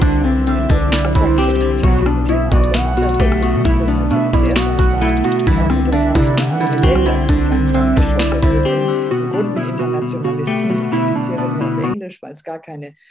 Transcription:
Already playing: D3 G3 C4 E4
0.02 C2 D3 D4, kick, closed hi-hat
0.24 D3 C4
0.47 D3 C4 E5, closed hi-hat
0.69 C2 D3 D4 D5, kick, closed hi-hat
0.92 D3 E4, finger snap, snare, closed hi-hat
1.05 cross-stick
1.15 C2 D3 E4 C5, kick
1.38 C4 G4, closed hi-hat
1.44 closed hi-hat
1.50 closed hi-hat
1.55 closed hi-hat
1.61 D3, closed hi-hat
1.83 B1 D2 B2 F#3 A3 B3 F#4, kick, closed hi-hat
2.06 B2 D4, cross-stick
2.29 B2 E4 E5, closed hi-hat
2.52 B1 B2 F#4 D5, kick, closed hi-hat
2.64 closed hi-hat
2.74 B2 F#5, finger snap, snare, closed hi-hat
2.97 B2 F#4, closed hi-hat
3.03 closed hi-hat
3.09 closed hi-hat
3.14 closed hi-hat
3.20 B1 A3 G4, kick, closed hi-hat
3.32 cross-stick
3.42 B2 F#4, closed hi-hat
3.55 B2
3.65 B1 B2 E4, kick, closed hi-hat
3.88 B2 D4, open hi-hat
4.11 B2 D4 E5, closed hi-hat
4.33 B1 B2 E4 D5, kick, closed hi-hat
4.39 closed hi-hat
4.46 closed hi-hat
4.51 closed hi-hat
4.56 B2 F#4 F#5, finger snap, snare, closed hi-hat
4.79 B1 B2 F#4, kick, cross-stick
5.01 A3 E4, closed hi-hat
5.09 closed hi-hat
5.17 closed hi-hat
5.24 B2 F#4, closed hi-hat
5.32 closed hi-hat
5.39 closed hi-hat
5.47 C2 G2 D3 E3 G3 C4 E4, kick, closed hi-hat
5.70 D3 C4, cross-stick
5.92 D3 D4 E5, closed hi-hat
6.15 C3 D3 E4 D5, kick, closed hi-hat
6.27 closed hi-hat
6.38 D3 F#5, finger snap, snare, closed hi-hat
6.50 E3
6.60 D3 E4, closed hi-hat
6.67 C3, closed hi-hat
6.73 closed hi-hat
6.78 closed hi-hat
6.83 C2 C4 F#4, kick, closed hi-hat
6.95 cross-stick
7.06 D3 E4, closed hi-hat
7.29 C2 D3 D4, kick, closed hi-hat
7.51 D3 C4
7.74 D3 C4 E5, closed hi-hat
7.97 C2 D3 D4 D5, kick, closed hi-hat
8.19 D3 E4, finger snap, snare, closed hi-hat
8.32 cross-stick
8.43 C2 D3 E4 C5, kick
8.65 C4 G4
8.88 D3
9.11 B2 D3 A3 B3 F#4
9.33 B2 D4
9.56 B2 E4
9.79 B2 F#4
10.02 B2
10.24 B2 F#4
10.47 A3 G4
10.70 B2 F#4
10.92 B2 E4
11.15 B2 D4
11.38 B2 D4
11.61 B2 E4
11.84 B2 F#4

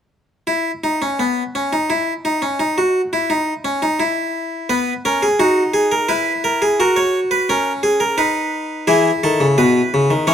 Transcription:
0.47 E4
0.84 D#4
1.02 C#4
1.19 B3
1.55 C#4
1.73 D#4
1.90 E4
2.25 D#4
2.42 C#4
2.60 D#4
2.78 F#4
3.13 E4
3.30 D#4
3.65 C#4
3.82 D#4
4.00 E4
4.69 B3 B4
5.05 C#4 A#4
5.22 G#4
5.40 D#4 F#4
5.74 G#4
5.92 A#4
6.09 E4 B4
6.44 A#4
6.62 G#4
6.80 F#4 A#4
6.96 C#5
7.31 B4
7.49 C#4 A#4
7.83 G#4
8.00 A#4
8.18 D#4 B4
8.87 E3 E4 G#4
9.23 D#3 A4
9.40 C#3
9.58 B2 B4
9.94 C#3
10.10 D#3
10.27 E3 C#4 C#5

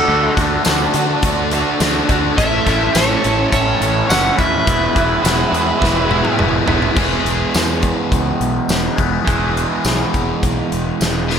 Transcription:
Already playing: D4 F#4 A4
0.08 D2 D3 A3 D4 F#4
0.37 D2 D3 A3 D4, kick, snare, closed hi-hat
0.41 F#4
0.65 D2 D3 A3 D4 F#4, snare, closed hi-hat, tambourine
0.94 D3 A3 D4 F#4, closed hi-hat
1.23 D2 D3 A3 D4 F#4, kick, closed hi-hat
1.51 D3 A3 D4 F#4, closed hi-hat
1.80 D2 D3 A3 D4 F#4, snare, closed hi-hat, tambourine
2.09 D2 D3 A3 D4 F#4, kick, closed hi-hat
2.37 A1 A2 E3 A3 C#4 E4 A4 E5, kick, closed hi-hat
2.66 A1 A2 E3 A3 C#4 E4, kick, snare, closed hi-hat
2.93 A1 A2 E3 A4 C#5, snare, closed hi-hat, tambourine
2.97 A3 C#4 E4
3.24 A1 A2 E3 A3 C#4 E4, closed hi-hat
3.50 A1 A2 E3 A4 C#5, kick, closed hi-hat
3.55 A3 C#4 E4
3.81 A1 A2 E3 A3 C#4 E4, closed hi-hat
4.07 F#1 A2 E3 A3 C#4 E4 C#5 F#5, closed hi-hat, tambourine
4.11 snare
4.37 D#2 A2 E3 A3 C#4 E4 B4 E5, kick, closed hi-hat
4.66 E1 E3 G#3 B3 E4 F#4 G#4, kick, closed hi-hat
4.95 E1 E3 G#3 B3 E4, kick, closed hi-hat
5.22 E1 E3 G#3 B3 E4, snare, closed hi-hat, tambourine
5.52 E2 E3 G#3 B3 E4, closed hi-hat
5.80 E1 E3 G#3 B3 E4, kick, snare
6.10 E3 G#3 B3 E4, high tom
6.25 high tom
6.37 E1 E3 G#3, mid tom
6.41 G#3 B3 E4
6.67 E1 E3 G#3 B3 E4, floor tom
6.82 floor tom
6.95 E1 E3 G#3 B3 E4 G#4, kick, crash
7.25 E1, closed hi-hat
7.54 E2, snare, closed hi-hat, tambourine
7.82 kick, closed hi-hat
8.12 C#2, kick, closed hi-hat
8.40 B1, closed hi-hat
8.69 E1, snare, closed hi-hat, tambourine
8.97 E1 G#3 B3 E4 G#4, kick, closed hi-hat
9.01 E3
9.27 E1 E3 G#3 B3 E4 G#4, kick, closed hi-hat
9.57 closed hi-hat
9.85 B1, snare, closed hi-hat, tambourine
10.14 E1, kick, closed hi-hat
10.43 B1, kick, closed hi-hat
10.72 E1, closed hi-hat
11.01 E1, snare, closed hi-hat, tambourine
11.28 E3 G#3 B3 E4 G#4, snare

